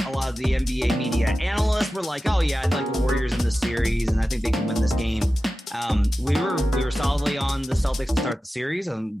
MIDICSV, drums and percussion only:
0, 0, Header, 1, 2, 480
1, 0, Start_track
1, 0, Key_signature, -4, "minor"
1, 0, Tempo, 454545
1, 468, Time_signature, 4, 2, 24, 8
1, 8801, End_track
2, 0, Start_track
2, 0, Title_t, "Drums"
2, 142, Note_on_c, 9, 36, 64
2, 143, Note_on_c, 9, 42, 51
2, 228, Note_on_c, 9, 37, 33
2, 228, Note_on_c, 9, 46, 113
2, 228, Note_on_c, 9, 69, 75
2, 248, Note_off_c, 9, 36, 0
2, 249, Note_off_c, 9, 42, 0
2, 334, Note_off_c, 9, 37, 0
2, 334, Note_off_c, 9, 46, 0
2, 334, Note_off_c, 9, 69, 0
2, 384, Note_on_c, 9, 42, 63
2, 384, Note_on_c, 9, 69, 39
2, 467, Note_on_c, 9, 36, 126
2, 468, Note_off_c, 9, 69, 0
2, 468, Note_on_c, 9, 69, 30
2, 489, Note_off_c, 9, 42, 0
2, 572, Note_off_c, 9, 36, 0
2, 574, Note_off_c, 9, 69, 0
2, 624, Note_on_c, 9, 42, 51
2, 707, Note_on_c, 9, 46, 108
2, 707, Note_on_c, 9, 69, 76
2, 729, Note_off_c, 9, 42, 0
2, 813, Note_off_c, 9, 46, 0
2, 813, Note_off_c, 9, 69, 0
2, 863, Note_on_c, 9, 42, 61
2, 863, Note_on_c, 9, 69, 41
2, 947, Note_off_c, 9, 69, 0
2, 947, Note_on_c, 9, 38, 127
2, 947, Note_on_c, 9, 69, 31
2, 969, Note_off_c, 9, 42, 0
2, 1053, Note_off_c, 9, 38, 0
2, 1053, Note_off_c, 9, 69, 0
2, 1103, Note_on_c, 9, 46, 59
2, 1187, Note_off_c, 9, 46, 0
2, 1187, Note_on_c, 9, 46, 103
2, 1187, Note_on_c, 9, 69, 74
2, 1292, Note_off_c, 9, 46, 0
2, 1292, Note_off_c, 9, 69, 0
2, 1342, Note_on_c, 9, 36, 63
2, 1342, Note_on_c, 9, 37, 54
2, 1342, Note_on_c, 9, 42, 62
2, 1342, Note_on_c, 9, 69, 41
2, 1427, Note_off_c, 9, 69, 0
2, 1427, Note_on_c, 9, 69, 31
2, 1447, Note_off_c, 9, 36, 0
2, 1447, Note_off_c, 9, 37, 0
2, 1447, Note_off_c, 9, 42, 0
2, 1533, Note_off_c, 9, 69, 0
2, 1666, Note_on_c, 9, 36, 111
2, 1667, Note_on_c, 9, 46, 99
2, 1667, Note_on_c, 9, 69, 70
2, 1772, Note_off_c, 9, 36, 0
2, 1772, Note_off_c, 9, 46, 0
2, 1772, Note_off_c, 9, 69, 0
2, 1821, Note_on_c, 9, 42, 60
2, 1821, Note_on_c, 9, 69, 39
2, 1907, Note_off_c, 9, 69, 0
2, 1907, Note_on_c, 9, 38, 120
2, 1907, Note_on_c, 9, 69, 30
2, 1927, Note_off_c, 9, 42, 0
2, 2012, Note_off_c, 9, 38, 0
2, 2012, Note_off_c, 9, 69, 0
2, 2061, Note_on_c, 9, 42, 54
2, 2147, Note_on_c, 9, 37, 34
2, 2147, Note_on_c, 9, 46, 108
2, 2147, Note_on_c, 9, 69, 76
2, 2167, Note_off_c, 9, 42, 0
2, 2252, Note_off_c, 9, 37, 0
2, 2252, Note_off_c, 9, 46, 0
2, 2252, Note_off_c, 9, 69, 0
2, 2302, Note_on_c, 9, 42, 62
2, 2302, Note_on_c, 9, 69, 40
2, 2386, Note_off_c, 9, 69, 0
2, 2386, Note_on_c, 9, 36, 127
2, 2386, Note_on_c, 9, 69, 31
2, 2407, Note_off_c, 9, 42, 0
2, 2491, Note_off_c, 9, 69, 0
2, 2492, Note_off_c, 9, 36, 0
2, 2541, Note_on_c, 9, 42, 53
2, 2626, Note_on_c, 9, 46, 103
2, 2626, Note_on_c, 9, 69, 80
2, 2646, Note_off_c, 9, 42, 0
2, 2731, Note_off_c, 9, 46, 0
2, 2731, Note_off_c, 9, 69, 0
2, 2782, Note_on_c, 9, 42, 63
2, 2782, Note_on_c, 9, 69, 41
2, 2867, Note_off_c, 9, 69, 0
2, 2867, Note_on_c, 9, 38, 127
2, 2867, Note_on_c, 9, 69, 32
2, 2887, Note_off_c, 9, 42, 0
2, 2973, Note_off_c, 9, 38, 0
2, 2973, Note_off_c, 9, 69, 0
2, 3023, Note_on_c, 9, 42, 37
2, 3107, Note_on_c, 9, 46, 107
2, 3107, Note_on_c, 9, 69, 77
2, 3128, Note_off_c, 9, 42, 0
2, 3213, Note_off_c, 9, 46, 0
2, 3213, Note_off_c, 9, 69, 0
2, 3262, Note_on_c, 9, 37, 55
2, 3262, Note_on_c, 9, 42, 64
2, 3262, Note_on_c, 9, 69, 43
2, 3346, Note_off_c, 9, 69, 0
2, 3346, Note_on_c, 9, 69, 33
2, 3367, Note_off_c, 9, 37, 0
2, 3367, Note_off_c, 9, 42, 0
2, 3452, Note_off_c, 9, 69, 0
2, 3501, Note_on_c, 9, 37, 31
2, 3501, Note_on_c, 9, 38, 66
2, 3501, Note_on_c, 9, 46, 59
2, 3586, Note_off_c, 9, 46, 0
2, 3586, Note_on_c, 9, 36, 110
2, 3586, Note_on_c, 9, 46, 92
2, 3586, Note_on_c, 9, 69, 76
2, 3607, Note_off_c, 9, 37, 0
2, 3607, Note_off_c, 9, 38, 0
2, 3692, Note_off_c, 9, 36, 0
2, 3692, Note_off_c, 9, 46, 0
2, 3692, Note_off_c, 9, 69, 0
2, 3741, Note_on_c, 9, 42, 62
2, 3741, Note_on_c, 9, 69, 42
2, 3827, Note_off_c, 9, 69, 0
2, 3827, Note_on_c, 9, 38, 127
2, 3827, Note_on_c, 9, 69, 33
2, 3847, Note_off_c, 9, 42, 0
2, 3933, Note_off_c, 9, 38, 0
2, 3933, Note_off_c, 9, 69, 0
2, 3982, Note_on_c, 9, 36, 64
2, 3983, Note_on_c, 9, 42, 55
2, 4067, Note_on_c, 9, 37, 32
2, 4067, Note_on_c, 9, 46, 105
2, 4067, Note_on_c, 9, 69, 81
2, 4087, Note_off_c, 9, 36, 0
2, 4088, Note_off_c, 9, 42, 0
2, 4173, Note_off_c, 9, 37, 0
2, 4173, Note_off_c, 9, 46, 0
2, 4173, Note_off_c, 9, 69, 0
2, 4222, Note_on_c, 9, 42, 65
2, 4222, Note_on_c, 9, 69, 43
2, 4306, Note_on_c, 9, 36, 114
2, 4307, Note_off_c, 9, 69, 0
2, 4307, Note_on_c, 9, 69, 31
2, 4327, Note_off_c, 9, 42, 0
2, 4412, Note_off_c, 9, 36, 0
2, 4413, Note_off_c, 9, 69, 0
2, 4462, Note_on_c, 9, 42, 54
2, 4548, Note_on_c, 9, 46, 102
2, 4548, Note_on_c, 9, 69, 79
2, 4568, Note_off_c, 9, 42, 0
2, 4653, Note_off_c, 9, 46, 0
2, 4653, Note_off_c, 9, 69, 0
2, 4703, Note_on_c, 9, 42, 66
2, 4703, Note_on_c, 9, 69, 43
2, 4788, Note_off_c, 9, 69, 0
2, 4788, Note_on_c, 9, 38, 123
2, 4788, Note_on_c, 9, 69, 33
2, 4809, Note_off_c, 9, 42, 0
2, 4894, Note_off_c, 9, 38, 0
2, 4894, Note_off_c, 9, 69, 0
2, 4943, Note_on_c, 9, 46, 60
2, 5026, Note_off_c, 9, 46, 0
2, 5026, Note_on_c, 9, 46, 106
2, 5026, Note_on_c, 9, 69, 80
2, 5132, Note_off_c, 9, 46, 0
2, 5132, Note_off_c, 9, 69, 0
2, 5182, Note_on_c, 9, 36, 60
2, 5182, Note_on_c, 9, 37, 55
2, 5182, Note_on_c, 9, 42, 66
2, 5182, Note_on_c, 9, 69, 44
2, 5268, Note_off_c, 9, 69, 0
2, 5268, Note_on_c, 9, 69, 34
2, 5288, Note_off_c, 9, 36, 0
2, 5288, Note_off_c, 9, 37, 0
2, 5288, Note_off_c, 9, 42, 0
2, 5373, Note_off_c, 9, 69, 0
2, 5507, Note_on_c, 9, 36, 108
2, 5508, Note_on_c, 9, 46, 99
2, 5508, Note_on_c, 9, 69, 77
2, 5612, Note_off_c, 9, 36, 0
2, 5614, Note_off_c, 9, 46, 0
2, 5614, Note_off_c, 9, 69, 0
2, 5663, Note_on_c, 9, 42, 63
2, 5663, Note_on_c, 9, 69, 42
2, 5748, Note_off_c, 9, 69, 0
2, 5748, Note_on_c, 9, 38, 124
2, 5748, Note_on_c, 9, 69, 33
2, 5769, Note_off_c, 9, 42, 0
2, 5854, Note_off_c, 9, 38, 0
2, 5854, Note_off_c, 9, 69, 0
2, 5902, Note_on_c, 9, 42, 58
2, 5988, Note_on_c, 9, 37, 31
2, 5988, Note_on_c, 9, 46, 108
2, 5988, Note_on_c, 9, 69, 82
2, 6008, Note_off_c, 9, 42, 0
2, 6093, Note_off_c, 9, 37, 0
2, 6093, Note_off_c, 9, 46, 0
2, 6093, Note_off_c, 9, 69, 0
2, 6143, Note_on_c, 9, 42, 68
2, 6143, Note_on_c, 9, 69, 45
2, 6227, Note_on_c, 9, 36, 108
2, 6228, Note_off_c, 9, 69, 0
2, 6228, Note_on_c, 9, 69, 31
2, 6249, Note_off_c, 9, 42, 0
2, 6333, Note_off_c, 9, 36, 0
2, 6334, Note_off_c, 9, 69, 0
2, 6383, Note_on_c, 9, 42, 56
2, 6467, Note_on_c, 9, 46, 110
2, 6467, Note_on_c, 9, 69, 83
2, 6488, Note_off_c, 9, 42, 0
2, 6573, Note_off_c, 9, 46, 0
2, 6573, Note_off_c, 9, 69, 0
2, 6622, Note_on_c, 9, 42, 64
2, 6622, Note_on_c, 9, 69, 45
2, 6708, Note_off_c, 9, 69, 0
2, 6708, Note_on_c, 9, 38, 113
2, 6708, Note_on_c, 9, 69, 35
2, 6728, Note_off_c, 9, 42, 0
2, 6813, Note_off_c, 9, 38, 0
2, 6813, Note_off_c, 9, 69, 0
2, 6863, Note_on_c, 9, 42, 39
2, 6947, Note_on_c, 9, 46, 106
2, 6947, Note_on_c, 9, 69, 80
2, 6969, Note_off_c, 9, 42, 0
2, 7053, Note_off_c, 9, 46, 0
2, 7053, Note_off_c, 9, 69, 0
2, 7103, Note_on_c, 9, 37, 51
2, 7103, Note_on_c, 9, 42, 72
2, 7103, Note_on_c, 9, 69, 45
2, 7188, Note_off_c, 9, 69, 0
2, 7188, Note_on_c, 9, 69, 34
2, 7209, Note_off_c, 9, 37, 0
2, 7209, Note_off_c, 9, 42, 0
2, 7294, Note_off_c, 9, 69, 0
2, 7343, Note_on_c, 9, 38, 62
2, 7343, Note_on_c, 9, 46, 61
2, 7427, Note_on_c, 9, 36, 108
2, 7428, Note_off_c, 9, 46, 0
2, 7428, Note_on_c, 9, 46, 100
2, 7428, Note_on_c, 9, 69, 74
2, 7449, Note_off_c, 9, 38, 0
2, 7533, Note_off_c, 9, 36, 0
2, 7533, Note_off_c, 9, 46, 0
2, 7533, Note_off_c, 9, 69, 0
2, 7584, Note_on_c, 9, 42, 67
2, 7584, Note_on_c, 9, 69, 42
2, 7667, Note_off_c, 9, 69, 0
2, 7667, Note_on_c, 9, 38, 114
2, 7667, Note_on_c, 9, 69, 35
2, 7689, Note_off_c, 9, 42, 0
2, 7773, Note_off_c, 9, 38, 0
2, 7773, Note_off_c, 9, 69, 0
2, 7822, Note_on_c, 9, 36, 61
2, 7823, Note_on_c, 9, 42, 57
2, 7908, Note_on_c, 9, 37, 33
2, 7908, Note_on_c, 9, 46, 112
2, 7908, Note_on_c, 9, 69, 83
2, 7928, Note_off_c, 9, 36, 0
2, 7928, Note_off_c, 9, 42, 0
2, 8013, Note_off_c, 9, 37, 0
2, 8013, Note_off_c, 9, 46, 0
2, 8013, Note_off_c, 9, 69, 0
2, 8063, Note_on_c, 9, 42, 70
2, 8063, Note_on_c, 9, 69, 45
2, 8147, Note_off_c, 9, 69, 0
2, 8147, Note_on_c, 9, 36, 114
2, 8147, Note_on_c, 9, 69, 32
2, 8169, Note_off_c, 9, 42, 0
2, 8252, Note_off_c, 9, 36, 0
2, 8253, Note_off_c, 9, 69, 0
2, 8303, Note_on_c, 9, 42, 58
2, 8387, Note_on_c, 9, 46, 111
2, 8387, Note_on_c, 9, 69, 77
2, 8408, Note_off_c, 9, 42, 0
2, 8492, Note_off_c, 9, 46, 0
2, 8492, Note_off_c, 9, 69, 0
2, 8542, Note_on_c, 9, 42, 67
2, 8542, Note_on_c, 9, 69, 43
2, 8627, Note_off_c, 9, 69, 0
2, 8627, Note_on_c, 9, 38, 116
2, 8627, Note_on_c, 9, 69, 34
2, 8648, Note_off_c, 9, 42, 0
2, 8733, Note_off_c, 9, 38, 0
2, 8733, Note_off_c, 9, 69, 0
2, 8801, End_track
0, 0, End_of_file